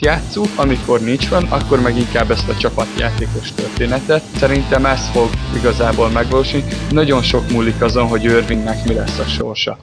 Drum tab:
HH |o---o---o---o---|o---o---o---o---|o---o---o---o---|o---o---o---o---|
SD |----o--o----o---|----o--o----o---|----o--o----o---|----o-------o---|
BD |o-----o-------o-|o-----o-o-----o-|o-----o-------o-|o-----o-------o-|

HH |o-o-o-o-o-o-o-o-|o-o-o-o-o-o-o-o-|
SD |----o-------o---|----o-------o---|
BD |o-----o---o-----|o-----o---o-----|